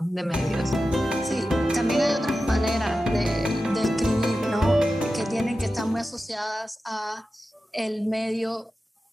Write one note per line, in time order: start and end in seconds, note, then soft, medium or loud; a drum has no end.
0.33 0.88 C2 medium
0.33 0.91 C3 medium
0.33 0.92 E3 medium
0.33 0.92 G3 medium
0.33 0.92 C4 medium
0.33 0.91 E4 medium
0.33 high bongo medium
0.33 high conga soft
0.33 high timbale medium
0.33 claves medium
0.33 maracas medium
0.53 0.70 G3 medium
0.53 0.70 G4 medium
0.53 0.70 C5 medium
0.53 high bongo soft
0.53 high conga soft
0.53 high timbale medium
0.53 maracas soft
0.72 0.89 E3 medium
0.72 0.89 E4 medium
0.72 0.89 E5 medium
0.72 0.92 E5 medium
0.72 high bongo medium
0.72 high conga medium
0.72 low timbale soft
0.72 maracas soft
0.91 1.46 G2 medium
0.91 1.10 E3 medium
0.91 1.24 G3 medium
0.91 1.11 G3 medium
0.91 1.11 C4 medium
0.91 1.11 E4 medium
0.91 1.24 G4 medium
0.91 1.25 C5 medium
0.91 1.47 C5 medium
0.91 high bongo soft
0.91 high conga soft
0.91 maracas medium
1.11 muted nylon-string guitar stroke medium
1.11 high bongo medium
1.11 high conga soft
1.11 high timbale medium
1.11 claves medium
1.11 maracas medium
1.31 1.47 G3 medium
1.31 1.47 G4 medium
1.31 1.47 C5 medium
1.31 high bongo soft
1.31 high conga soft
1.31 maracas soft
1.50 1.85 D2 medium
1.50 1.88 E3 soft
1.50 1.82 E3 medium
1.50 1.89 G3 soft
1.50 1.89 C4 soft
1.50 1.82 E4 medium
1.50 1.89 E4 medium
1.50 1.89 C5 medium
1.50 1.83 E5 medium
1.50 high bongo soft
1.50 low bongo medium
1.50 high conga soft
1.50 high timbale medium
1.50 low timbale medium
1.50 maracas soft
1.70 high timbale medium
1.70 claves medium
1.70 maracas medium
1.89 2.47 D3 medium
1.89 2.05 F3 medium
1.89 2.49 A3 medium
1.89 2.49 C4 medium
1.89 2.05 F4 medium
1.89 2.47 F4 medium
1.89 2.44 D5 medium
1.89 2.05 F5 medium
1.89 high bongo medium
1.89 high conga soft
1.89 maracas medium
2.08 2.40 A3 medium
2.08 2.41 A4 medium
2.08 2.41 C5 medium
2.08 high bongo soft
2.08 high conga soft
2.08 high timbale medium
2.08 maracas soft
2.28 high bongo medium
2.28 high conga medium
2.28 high timbale medium
2.28 low timbale soft
2.28 claves medium
2.28 maracas soft
2.48 3.02 D2 medium
2.48 2.80 A3 medium
2.48 2.66 A3 soft
2.48 2.67 C4 medium
2.48 2.67 F4 medium
2.48 2.80 A4 medium
2.48 2.80 C5 medium
2.48 high bongo soft
2.48 high conga soft
2.48 maracas medium
2.67 muted nylon-string guitar stroke medium
2.67 high bongo medium
2.67 high conga soft
2.67 high timbale medium
2.67 maracas medium
2.86 3.18 F3 medium
2.86 3.19 F4 medium
2.86 3.19 F5 medium
2.86 high bongo soft
2.86 high conga soft
2.86 high timbale medium
2.86 maracas soft
3.05 3.41 A1 medium
3.05 3.44 D3 soft
3.05 3.44 A3 soft
3.05 3.44 C4 medium
3.05 3.45 F4 medium
3.05 high bongo soft
3.05 low bongo medium
3.05 high conga medium
3.05 high timbale medium
3.05 low timbale medium
3.05 claves medium
3.05 maracas soft
3.25 3.57 E3 medium
3.25 3.58 E5 medium
3.25 high conga soft
3.25 maracas medium
3.44 4.02 E3 medium
3.44 4.03 A3 medium
3.44 4.03 C4 medium
3.44 4.02 E4 medium
3.44 high bongo medium
3.44 high conga soft
3.44 high timbale medium
3.44 claves medium
3.44 maracas medium
3.64 3.81 A3 medium
3.64 3.81 A4 medium
3.64 3.81 C5 medium
3.64 high bongo soft
3.64 high conga soft
3.64 high timbale medium
3.64 maracas soft
3.84 4.00 E3 medium
3.84 4.00 E4 medium
3.84 4.00 E5 medium
3.84 4.03 E5 medium
3.84 high bongo medium
3.84 high conga medium
3.84 low timbale medium
3.84 maracas soft
4.03 4.58 A2 medium
4.03 4.36 A3 medium
4.03 4.22 A3 medium
4.03 4.22 C4 medium
4.03 4.22 E4 medium
4.03 4.36 A4 medium
4.03 4.36 C5 medium
4.03 4.10 C5 medium
4.03 high bongo soft
4.03 high conga soft
4.03 maracas medium
4.23 4.42 C5 medium
4.23 muted nylon-string guitar stroke medium
4.23 high bongo medium
4.23 high conga soft
4.23 high timbale medium
4.23 claves medium
4.23 maracas medium
4.42 4.58 A3 medium
4.42 4.58 A4 medium
4.42 4.59 C5 medium
4.42 4.62 E5 medium
4.42 high bongo soft
4.42 high conga soft
4.42 maracas soft
4.61 4.96 G2 medium
4.61 5.00 E3 soft
4.61 4.94 E3 medium
4.61 5.00 A3 medium
4.61 5.00 C4 soft
4.61 4.94 E4 medium
4.61 5.01 E4 soft
4.61 4.82 D5 medium
4.61 4.94 E5 medium
4.61 high bongo soft
4.61 low bongo medium
4.61 high conga soft
4.61 high timbale medium
4.61 low timbale medium
4.61 maracas soft
4.82 5.01 C5 medium
4.82 high timbale medium
4.82 claves medium
4.82 maracas medium
5.00 5.58 B2 medium
5.00 5.58 D3 medium
5.00 5.17 D3 medium
5.00 5.59 G3 medium
5.00 5.58 B3 medium
5.00 5.17 D4 medium
5.00 5.58 G4 medium
5.00 6.14 B4 medium
5.00 5.17 D5 medium
5.00 high bongo medium
5.00 high conga soft
5.00 maracas medium
5.20 5.52 G3 medium
5.20 5.52 G4 medium
5.20 5.52 B4 medium
5.20 high bongo soft
5.20 high conga soft
5.20 high timbale medium
5.20 maracas soft
5.40 high bongo medium
5.40 high conga medium
5.40 high timbale medium
5.40 low timbale medium
5.40 claves medium
5.40 maracas soft
5.58 6.13 G2 medium
5.58 5.78 D3 soft
5.58 5.91 G3 medium
5.58 5.78 G3 medium
5.58 5.78 B3 medium
5.58 5.78 G4 medium
5.58 5.91 G4 medium
5.58 5.92 B4 medium
5.58 high conga soft
5.58 maracas medium
5.79 muted nylon-string guitar stroke soft
5.79 low bongo medium
5.79 high conga soft
5.79 high timbale medium
5.79 maracas medium
5.91 high timbale medium
5.98 6.30 D3 medium
5.98 6.30 D4 medium
5.98 6.30 D5 medium
5.98 high conga medium
5.98 maracas soft
6.17 6.52 G2 medium
6.17 6.55 D3 soft
6.17 6.55 G3 soft
6.17 6.56 B3 medium
6.17 6.56 G4 medium
6.17 low bongo medium
6.17 low timbale medium
6.17 claves medium
6.17 maracas soft
6.24 low conga loud
6.37 6.53 D3 medium
6.37 6.53 D4 medium
6.37 6.53 D5 medium
6.37 low bongo medium
6.37 low conga medium
6.37 maracas medium
6.43 low timbale medium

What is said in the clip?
de medios. Sí, también hay otras maneras de, de escribir, ¿no? Que tienen que estar muy asociadas a el medio